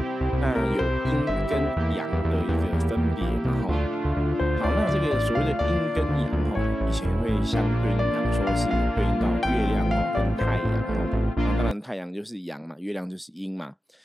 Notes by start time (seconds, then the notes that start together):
Already playing: C4 E4 G4
0.21 C2
0.33 C2
0.55 C2 A#4
0.79 C2 C5
1.05 C2
1.27 G1 E5
1.51 D2 E5
1.77 E2 A#3 E4 G4
2.13 E2
2.25 E2
2.49 E2
2.73 E2
2.97 E2
3.21 A#1
3.45 C2
3.69 D2 A3 D4 F4
4.05 D2
4.17 D2
4.40 D2 C5
4.64 D2 D5
4.81 E5
4.87 D2 D5
5.11 A1 D5
5.35 C2 F5
5.59 D2 A#3 D4 F4 D5
5.97 D2
6.09 D2
6.33 D2
6.55 A1 A3 C#4 E4 C#5
6.81 A1
7.05 E1
7.29 A1
7.53 A#1 A#3 D4 F4
7.99 D5
8.25 A#1
8.47 A#1 F5
8.71 A#1 F5
8.97 A#1
9.21 A#1
9.43 A1 A3 C4 F4 G5
9.91 F5
10.15 A1 D5
10.39 A1 C5
10.65 A1
10.89 A1
11.13 A1
11.37 A#1 A#3 D4 F4